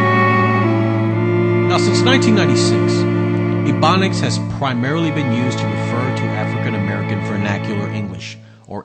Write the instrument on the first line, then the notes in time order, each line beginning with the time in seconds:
cello
Already playing: A2 G3 C#4 F#4
0.62 E4
1.11 F3 D4 F4
4.62 A2 E3 C#4 A4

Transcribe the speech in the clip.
I don't know about that. Now, since 1996, Ebonics has primarily been used to refer to African American Vernacular English, or